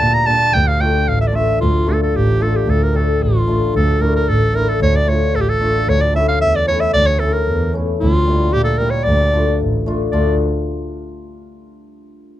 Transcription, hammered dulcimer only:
Already playing: G3
0.26 G3 A#3 D4
0.79 A3 D4 F4
1.32 A3 D4 F4
1.87 A3 D4 F4
2.39 A3 D4 F4
2.93 A3 D4 G4
3.47 A3 D4 F4
4.00 A3 D4 E4
4.53 A3 D4 E4
5.06 A3 D4 F4
5.60 A3 D4 F4
6.13 A3 C#4 E4
6.66 A3 C#4 E4
7.20 A3 C#4 E4
7.73 A3 C#4 E4
8.27 G3 A#3 E4
8.80 G3 A#3 E4
9.33 A3 D4 F4
9.86 A3 D4 F4
10.13 A3 D4 F4

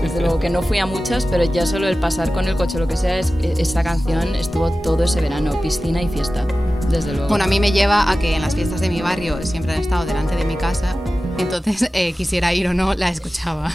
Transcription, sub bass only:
0.16 F#1
0.62 F#1
1.13 F#1
1.60 F#1
2.25 F#1
2.76 F#1
3.23 D#2
3.55 B1
3.74 B1
3.88 F#1
4.53 E2
4.86 B1
5.38 E1
5.84 E1
6.36 B1
6.82 B1
7.47 B1
7.98 E1
8.45 G#2
8.77 E2
9.61 E2
9.75 B1
10.08 F#1
10.59 F#1
11.06 F#1

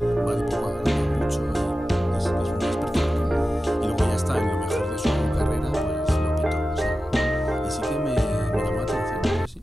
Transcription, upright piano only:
0.16 D4 F4 G#4 D5
0.52 D4 F4 G#4 C5
0.86 D4 F4 G#4 C5
1.21 D4 F4 G#4 C5
1.55 D4 F4 G#4 C5
1.90 D4 F4 G#4 C5
2.25 D4 F4 G#4 C5
2.61 D4 F4 G#4 C5
2.95 D4 F4 G#4 C5
3.31 D4 F4 G#4 A#4
3.66 D4 F4 G#4 C5
4.00 D#4 G4 A4 C5
4.34 D#4 G4 A4 C5
4.70 D#4 G4 A4 C5
5.04 D#4 G4 A4 D5
5.39 D#4 G4 A4 C5
5.73 D#4 G4 A4 D5
6.08 D#4 G4 A4 C5
6.43 D#4 G4 A4 C5
6.78 D#4 G4 A4 C5
7.13 D#4 G4 A4 C5
7.47 D#4 G4 A4 C5
7.81 D#4 G4 A4 C5
8.16 D#4 G4 A4 D5
8.53 D#4 G4 A4 C5
8.88 D#4 G4 A4 C5
9.23 D#4 G4 A4 C5

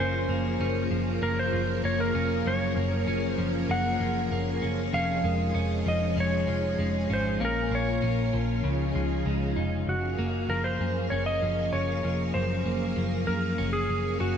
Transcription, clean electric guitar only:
Already playing: F3 A#3
0.00 C#4
0.29 A#3
0.60 C#4
0.91 F3
1.22 A#3
1.53 F3
1.84 A#3
2.15 C#4
2.46 F#2 C#4
2.77 A#3
3.07 C#4
3.38 F3
3.69 A#3
4.00 F3
4.32 A#3
4.62 C#4
4.93 F2 C#4
5.24 G#3
5.55 C#4
5.86 F3
6.16 G#3
6.47 F3
6.78 G#3
7.10 C#4
7.40 A#2 C#4
7.71 A#3
8.02 C#4
8.33 F3
8.64 C#3
8.95 F3
9.26 G#3
9.56 D#4
10.19 A#3
10.49 F3
10.81 A#3
11.12 C#4
11.42 F3
11.73 C#4
12.04 F3
12.34 F#2
12.66 A#3
12.96 F3
13.27 A#3
13.58 C#4
14.20 C#4

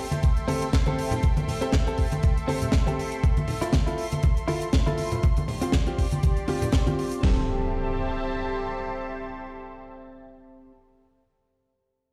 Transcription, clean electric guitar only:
0.23 muted clean electric guitar stroke
0.48 C4 G4 A4
0.86 C4 G4 A4
1.61 C4 G4 A4
1.86 C4 G4 A4
2.23 muted clean electric guitar stroke
2.48 C4 G4 A4
2.87 C4 G4 A4
3.61 E4 F4 A4
3.87 E4 F4 A4
4.23 muted clean electric guitar stroke
4.48 E4 F4 A4
4.86 E4 F4 A4
5.61 C4 F4 G4
5.87 C4 F4 G4
6.23 muted clean electric guitar stroke
6.48 C4 F4 G4
6.86 C4 F4 G4
7.20 C4 G4
7.26 A4

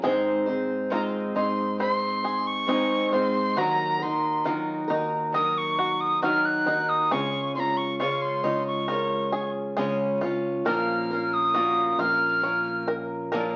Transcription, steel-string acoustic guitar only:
0.02 G#2 D#3 G#3 C4 D#4 C5
0.46 G#3 C4 D#4 C5
0.90 G#2 D#3 G#3 C4 D#4 C5
1.35 G#3 C4 D#4 C5
1.78 G#3 C4 D#4 C5
2.66 G#2 D#3 G#3 C4 D#4
3.11 G#3 C4 D#4 C5
3.56 D#3 F#3 D#4 F#4 A#4
3.99 D#4 F#4 A#4
4.44 D#3 F#3 D#4 F#4 A#4
4.88 D#4 F#4 A#4
5.32 F#3 D#4 F#4 A#4
6.22 D#3 F#3 D#4 F#4 A#4
6.66 D#4 F#4 A#4
7.11 C#3 G#3 C#4 F4 C#5
7.55 C#4 F4 C#5
7.99 C#3 G#3 C#4 F4 C#5
8.44 C#4 F4 C#5
8.88 G#3 C#4 F4 C#5
9.77 C#3 G#3 C#4 F4 C#5
10.21 C#4 F4 C#5
10.65 A#2 F3 A#3 C#4 F4 A#4
11.10 A#3 C#4 F4 A#4
11.54 A#2 A#3 C#4 F4 A#4
11.99 A#3 C#4 F4 A#4
12.42 A#3 C#4 F4 A#4
13.32 A#2 F3 A#3 C#4 F4 A#4

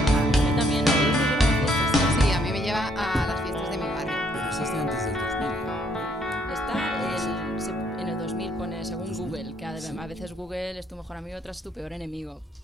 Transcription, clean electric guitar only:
Already playing: A3 D4 E4
0.08 D3
0.34 D3
0.88 E4
1.14 D4
1.41 A3
1.68 E4
1.95 A3
2.22 D3
2.48 A2
2.74 A3
3.01 F#4
3.28 A3
3.55 E3
3.81 A3
4.08 F#4
4.34 C#4
4.61 A2
4.88 A3
5.15 F#4
5.41 A3
5.68 E3
5.95 A3
6.22 F#4
6.49 C#4
6.74 A2 E3 A3 C#4
6.78 F#4

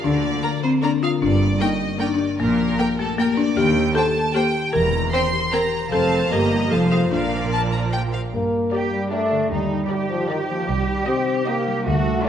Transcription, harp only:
Already playing: F3 D4 F4 A#4
0.03 D3
0.24 A#3
0.43 A#4
0.63 F4
0.83 A#4
1.03 F4
1.22 G2
1.42 A#3
1.61 A#4
1.81 G4
2.00 A#4
2.20 G4
2.39 A#2
2.59 A#3
2.79 A#4
2.99 G4
3.19 A#4
3.38 G4
3.58 D#3
3.77 A#3
4.16 G4
4.35 C5
4.55 G4
4.74 E3
4.94 C4
5.33 G4
5.72 G4
5.91 F3
6.11 F4 C5
6.31 G2
6.51 D#4 D#5
6.71 F2
6.91 F4 C5
7.11 A#2
7.32 D4
7.73 F4
7.93 A#4
8.13 F4
8.33 G2
8.52 D4
8.72 G4
8.92 D5
9.11 G4
9.31 D3
9.51 D#3
9.70 D#4
9.90 G4
10.10 D5
10.29 G4
10.49 A#3
10.69 C3
10.88 D#4
11.28 C5
11.47 G4
11.67 G3
11.87 D3
12.06 D4

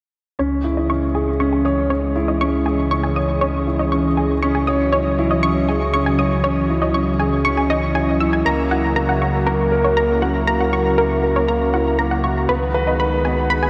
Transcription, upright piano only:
0.39 C#4
0.64 E4
0.89 C#4
1.15 G#4
1.40 C#4
1.65 C#5
1.90 C#4
2.16 E4
2.41 C#4
2.66 G#4
2.92 C#4
3.17 C#5
3.42 C#4
3.67 E4
3.92 C#4
4.18 G#4
4.43 C#4
4.68 C#5
4.93 C#4
5.19 E4
5.44 C#4
5.69 G#4
5.94 C#4
6.19 C#5
6.44 C#4
6.69 E4
6.95 C#4
7.20 G#4
7.45 C#4
7.70 C#5
7.95 E4
8.20 E4
8.46 A#3
8.71 E4
8.96 A#3
9.21 F#4
9.46 A#3
9.72 A#4
9.97 A#3
10.22 A#3
10.47 A#3
10.73 F#4
10.98 A#3
11.23 A#4
11.48 A#3
11.74 E4
11.99 A#3
12.24 F#4
12.49 B3
12.74 B4
13.00 B3
13.25 B3
13.50 B3

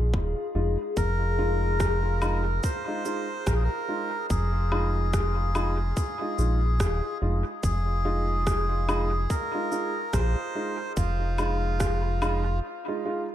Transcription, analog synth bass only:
Already playing: A#1
0.14 D#1
0.55 F1
0.97 F1
3.47 A#1
4.30 F1
6.39 A#1
6.80 D#1
7.22 F1
7.63 F1
10.14 A#1
10.97 F1

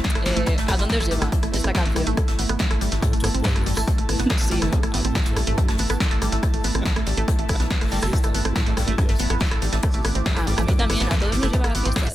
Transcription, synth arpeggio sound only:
0.04 A3
0.15 A3
0.26 G3
0.36 A3
0.47 A3
0.58 A3
0.68 B3
0.79 C4
0.90 A3
1.00 A4
1.11 G3
1.22 A3
1.32 A3
1.43 A3
1.53 B3
1.64 C4
1.75 A3
1.86 A3
1.96 G3
2.07 A3
2.17 A3
2.28 A3
2.39 B3
2.50 B3
2.60 A3
2.71 A4
2.81 G3
2.92 A3
3.02 A3
3.13 A3
3.24 B3
3.34 C4
3.45 A3
3.56 A3
3.66 G3
3.77 A3
3.87 A3
3.98 A3
4.09 B3
4.20 B3
4.30 A3
4.41 A4
4.52 G3
4.62 A3
4.73 A3
4.83 A3
4.94 B3
5.05 C4
5.15 A3
5.26 A3
5.37 G3
5.47 A3
5.58 A3
5.69 A3
5.79 B3
5.90 B3
6.00 A3
6.11 A4
6.22 G3
6.32 A3
6.43 A3
6.54 A3
6.64 B3
6.75 C4
6.86 A3
6.96 A3
7.07 G3
7.17 A3
7.28 A3
7.39 A3
7.49 E4
7.60 B3
7.71 B3
7.81 A3
7.92 G3
8.02 A4
8.13 A3
8.24 A3
8.34 B3
8.45 C4
8.55 A3
8.66 A3
8.77 G3
8.87 A3
8.98 A3
9.09 A3
9.19 B3
9.30 B3
9.41 A3
9.51 A4
9.62 G3
9.73 A3
9.83 A3
9.94 A3
10.04 B3
10.15 C4
10.26 A3
10.36 A3
10.47 G3
10.58 A3
10.68 A3
10.79 A3
10.90 B3
11.00 B3
11.11 A3
11.22 A4
11.32 G3
11.43 A3
11.54 A3
11.64 A3
11.75 B3
11.85 C4
11.96 A3
12.07 A3

